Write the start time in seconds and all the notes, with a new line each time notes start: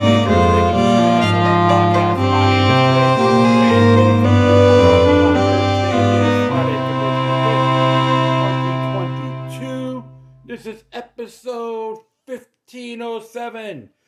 Already playing: G#2 D#4 D5
0.05 A#3
0.28 F2 G#3 F4 C5
0.75 A#2 G3 D5
0.98 F3
1.21 G#2 F5
1.45 D#5
1.69 D5
1.94 C5
2.18 G2 C4 G4 C5
2.68 C3
3.18 A#2 A#3 G4
3.44 G#4
3.70 G#2 A#4
3.97 C5
4.24 G2 B3 B4 D5
4.79 F2 C4
5.07 D4
5.34 G2 C4 G4 D5
5.93 G#2 B3 F4
6.22 D#4
6.52 C3 C4 E4 C5